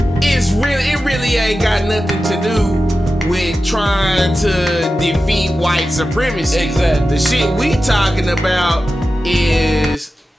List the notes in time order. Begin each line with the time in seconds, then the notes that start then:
Already playing: F3 D#4
0.00 F1 F3 G#3 D#4 G4 G#4 F5 G5
0.16 low conga
0.31 cabasa
0.48 cabasa
0.63 finger snap, cabasa
0.96 kick, cabasa
1.13 low conga, cabasa
1.28 kick, cabasa
1.59 F2 F3 D#4 G4 G#4 F5, kick, cabasa
1.77 cabasa
1.92 cabasa
2.09 finger snap, low conga
2.23 F3 D#4 G4 G#4 F5, cabasa
2.42 cabasa
2.55 F1 F3 D#4 F4 G4 G#4 F5, kick, cabasa
2.89 cabasa
3.06 low conga, cabasa
3.21 finger snap, cabasa
3.53 kick, cabasa
3.71 cabasa
3.86 kick, cabasa
4.03 low conga
4.17 D#2 F3 D#4 G4 G#4 F5, cabasa
4.35 kick, cabasa
4.50 cabasa
4.67 finger snap
4.82 D#3 C#4 D#4 F#4 C#5 F5, cabasa
4.99 low conga, cabasa
5.13 D#2 D#3 D#4 F#4 C#5 F5, kick, cabasa
5.46 cabasa
5.64 cabasa
5.79 finger snap, cabasa
5.96 low conga
6.11 kick, cabasa
6.29 cabasa
6.44 kick, cabasa
6.76 A#1 D#3 D#4 F#4 C#5 F5, kick, cabasa
6.94 low conga, cabasa
7.09 cabasa
7.26 finger snap
7.40 D#3 D#4 F#4 C#5 F5, cabasa
7.58 cabasa
7.72 G#1 G#3 B3 D#4 F#4 A#4 B4 F#5 A#5, kick, cabasa
7.90 low conga
8.05 cabasa
8.23 cabasa
8.37 finger snap, cabasa
8.70 kick, cabasa
8.88 low conga, cabasa
9.02 kick, cabasa
9.33 F#1, cabasa
9.50 G#3 D#4 A#4 B4 F#5, kick, cabasa
9.67 cabasa
9.84 finger snap, low conga